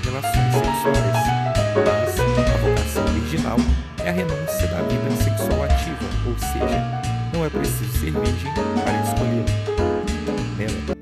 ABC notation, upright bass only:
X:1
M:4/4
L:1/8
Q:"Swing" 1/4=197
K:C#dor
V:1 name="Upright bass" clef=bass
G,,2 B,,2 C,2 A,,2 | B,,2 G,,2 F,,2 B,,,2 | A,,,2 =D,,2 ^D,,2 C,,2 | [K:Ebm] E,,2 F,,2 G,,2 F,,2 |
B,,2 A,,2 E,,2 D,,2 | A,,,2 D,,2 C,,2 B,,,2 | D,,2 C,,2 E,,2 F,,2 | G,,2 A,,2 B,,2 A,,2 |
F,, z E,,2 B,,,2 =D,,2 |]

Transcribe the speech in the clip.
relações sexuais, mas a vocação virginal é a renúncia da vida sexual ativa, ou seja, não é preciso ser virgem para escolhê-la. Nela,